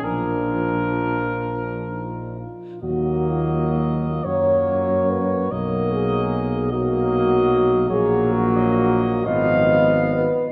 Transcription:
<<
  \new Staff \with { instrumentName = "Cornet" } { \time 6/8 \key ees \minor \tempo 4. = 45 bes'2~ bes'8 r8 | ees''4. des''4. | dis''4. dis''4. | des''8. ees''8. f''4~ f''16 r16 | }
  \new Staff \with { instrumentName = "French horn section" } { \time 6/8 \key ees \minor d'4. d'8 ees'8 f'8 | ges'8 f'4 des''4 ces''8 | ais'8 aes'4 fis'4. | aes'8 ges'4 ees''4 ces''8 | }
  \new Staff \with { instrumentName = "Trombone section" } { \time 6/8 \key ees \minor d'2~ d'16 r8. | bes4. bes4. | ais4. ais4. | bes4. ces'4. | }
  \new Staff \with { instrumentName = "Trombone" } { \clef bass \time 6/8 \key ees \minor f2~ f8 r8 | ges4. ges4. | fis4. fis4. | ges4. f4 r8 | }
  \new Staff \with { instrumentName = "Tuba" } { \clef bass \time 6/8 \key ees \minor bes,,2~ bes,,8 r8 | ees,4. ges,4. | b,,2. | bes,,4. aes,,4 r8 | }
>>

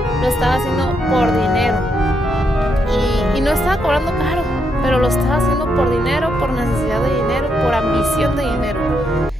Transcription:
<<
  \new Staff \with { instrumentName = "Pipe organ" } { \time 6/8 \key dis \phrygian \tempo 4. = 64 << { ais''4. fis''4. | g''8 e''8 dis''16 cis''16 b'8 dis''8 eis''8 | c''4. cis''8 dis''8 cis''8 | a'8 ais'8 c''8 cis''4. |
dis''4. eis''16 dis''16 cis''16 b'16 ais'16 gis'16 | } \\ { ais'16 b'16 ais'16 gis'16 fis'16 eis'16 dis'8. fis'16 gis'16 ais'16 | g'4. gis'4. | a'8 fis'8 f'16 ees'16 cis'8 eis'8 fis'8 | f'4. cis'16 dis'16 eis'16 fis'16 gis'16 ais'16 |
g'8 e'8 dis'16 cis'16 b8 dis'8 eis'8 | } >> }
  \new Staff \with { instrumentName = "Pipe organ" } { \clef bass \time 6/8 \key dis \phrygian <d, d>8 <dis, dis>8 <eis, eis>8 <fis, fis>4. | <dis, dis>8 <cis, cis>8 ais8 <gis, gis>8 <fis, fis>8 <eis, eis>8 | <c, c>8 <ees, ees>8 <c, c>8 <ais,, ais,>4. | <f, f>8 <ees, ees>8 <cis, cis>16 <c, c>16 <ais,, ais,>8 <cis, cis>8 <dis, dis>8 |
<dis, dis>8 <cis, cis>8 <ais,, ais,>8 <b,, b,>8 <cis, cis>8 <dis, dis>8 | }
>>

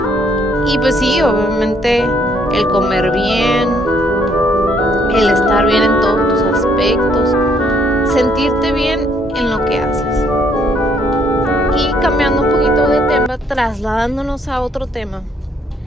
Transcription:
<<
  \new Staff \with { instrumentName = "Flute" } { \time 4/4 \key d \mixolydian \tempo 4 = 127 r1 | \key d \major r1 | r1 | r1 |
r1 | fis''8 fis''8 fis''8 fis''8 g''8 g''8 g''8 g''8 | fis''8 fis''8 fis''8 fis''8 fis''8 fis''8 fis''8 fis''8 | }
  \new Staff \with { instrumentName = "Oboe" } { \time 4/4 \key d \mixolydian c''4 b'2~ b'8 r8 | \key d \major b'8. cis''16 d''8. e''16 fis''8. e''16 d''8 cis''8 | b'8. cis''16 d''8. e''16 fis''8. e''16 fis''8 e''8 | fis'8. g'16 a'8. b'16 cis''8. b'16 a'8 g'8 |
fis'4 e'2 r8 b'8 | a'4. d''8 cis''8 b'8 a'4 | fis'8 a'8 b'4 a'8 b'8 a'8 b'8 | }
  \new Staff \with { instrumentName = "Clarinet" } { \time 4/4 \key d \mixolydian d'4 d'4 d'4. r8 | \key d \major d'8 b8 d'8 b8 d'8 b8 d'8 b8 | e'8 g'8 e'8 g'8 e'8 cis'8 e'8 cis'8 | d'4 d'4 d'2 |
cis'4 cis'2~ cis'8 r8 | d'8 d'8 d'8 d'8 cis'8 cis'8 cis'8 cis'8 | d'8 d'8 d'8 d'8 d'8 d'8 d'8 d'8 | }
  \new Staff \with { instrumentName = "French horn" } { \time 4/4 \key d \mixolydian g4 d8. e16 fis8. g16 a8. g16 | \key d \major d8 fis8 d8 fis8 d8 fis8 d8 fis8 | e8 g8 e8 g8 g8 a8 g8 a8 | a4 a4 b2 |
a4 a8. b16 cis'8. d'16 e'8. d'16 | a8 a8 a8 a8 a8 a8 a8 a8 | a8 a8 a8 a8 a8 a8 a8 a8 | }
  \new Staff \with { instrumentName = "Bassoon" } { \clef bass \time 4/4 \key d \mixolydian d2 d4. r8 | \key d \major b,4 b,4 b,4 b,4 | e,4 e,4 cis,4 cis,4 | d,4 fis,4 g,4 b,4 |
a,2.~ a,8 r8 | d,4 d,4 e,4 e,4 | fis,4 fis,4 d,4 d,4 | }
>>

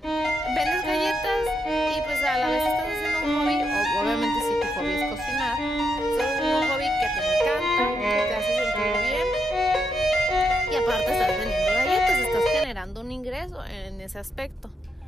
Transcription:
\new Staff \with { instrumentName = "Violin" } { \time 4/4 \key ees \minor \tempo 4 = 76 ees'16 f''16 ges''16 aes''16 ees'16 aes''16 bes'16 ges''16 ees'16 ees''16 f''16 ges''16 ees'16 ges''16 aes'16 f''16 | d'16 ges''16 aes''16 bes''16 d'16 bes''16 bes'16 aes''16 d'16 ges''16 aes''16 bes''16 d'16 bes''16 bes'16 aes''16 | ees'16 f''16 ges''16 aes''16 ees''16 bes'16 f'16 ces'16 aes16 des''16 ees''16 f''16 aes16 f''16 ces''16 ees''16 | ges'16 des''16 ees''16 f''16 ges'16 f''16 bes'16 ees''16 ges'16 des''16 ees''16 f''16 ges'16 f''16 bes'16 ees''16 | }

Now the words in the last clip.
Vendes galletas y pues a la vez estás haciendo un hobby, obviamente si tu hobby es cocinar, estás haciendo un hobby que te encanta, que te hace sentir bien. Y aparte estás vendiendo galletas, estás generando un ingreso en ese aspecto.